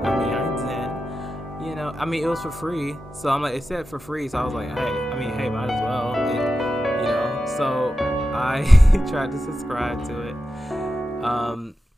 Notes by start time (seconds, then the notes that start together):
0.01 G1 B3 D4 F#4 C#5 G5
0.06 G4 E5
2.23 B5
2.29 D6 F#6
4.33 D2
4.77 B4
5.25 A2
5.69 F#5
6.14 A3 B3 D4 F#4 E5
6.37 D5
6.60 B4
6.85 C#5
7.06 D5
7.98 D2 C#5
8.93 C#4 F#4
9.80 D2
10.71 E4 F#4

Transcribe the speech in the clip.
I mean, I did, you know, I mean, it was for free, so I'm like, it said for free, so I was like, hey, I mean, hey, might as well, and you know, so I tried to subscribe to it. Um,